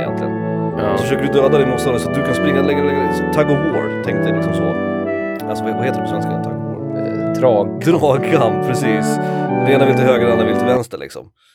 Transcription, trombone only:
\new Staff \with { instrumentName = "Trombone" } { \clef bass \time 4/4 \key d \mixolydian \tempo 4 = 90 fis8 e8 a2 g8 fis8 | \key d \major fis4. r8 e4 b8 g8 | a8 fis8 e8 d8 cis8 e8 fis8 g8 | fis4 a8 fis8 g8 a4 b8 | }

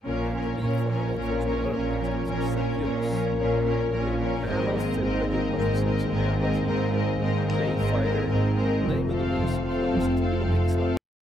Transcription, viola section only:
\new Staff \with { instrumentName = "Viola section" } { \time 4/4 \key bes \minor \tempo 4 = 110 des'8 des'8 des'8 des'8 des'8 des'8 des'8 des'8 | des'8 des'8 des'8 des'8 des'8 des'8 des'8 des'8 | c'8 c'8 c'8 c'8 c'8 c'8 c'8 c'8 | c'8 c'8 c'8 c'8 c'8 c'8 c'8 c'8 |
r8 c'4 c'4 c'4 c'8 | }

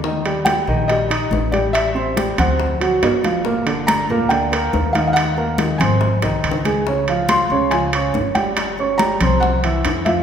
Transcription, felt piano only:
\new Staff \with { instrumentName = "Felt piano" } { \time 4/4 \key ees \major \tempo 4 = 141 r4 g''4 ees''4 r8 d''8 | e''4 r8 ges''4 r4. | r4 bes''4 g''4 \tuplet 3/2 { r8. f''8 f''16 } | ges''4 r8 aes''4 r4. |
r4 c'''4 aes''4 r8 g''8 | r4 bes''4 ges''4 r8 e''8 | }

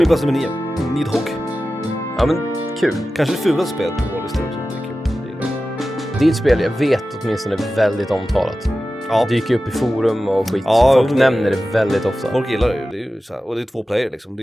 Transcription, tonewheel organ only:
<<
  \new Staff \with { instrumentName = "Tonewheel organ" } { \time 6/8 \key f \major \tempo 4. = 56 << { a'2. | d'2. | f4. <g bes g'>4. | <a c' a'>4. <cis' g'>4. |
<a c' a'>2. | <g bes g'>2. | } \\ { <c' e'>2. | f'2.~ | f'4. c'4. | e''2. |
d'2. | d'4. c'4. | } >> }
  \new Staff \with { instrumentName = "Tonewheel organ" } { \clef bass \time 6/8 \key f \major c2. | d2. | c4. c4. | f4. g4. |
f4. fis4. | f4. c4. | }
>>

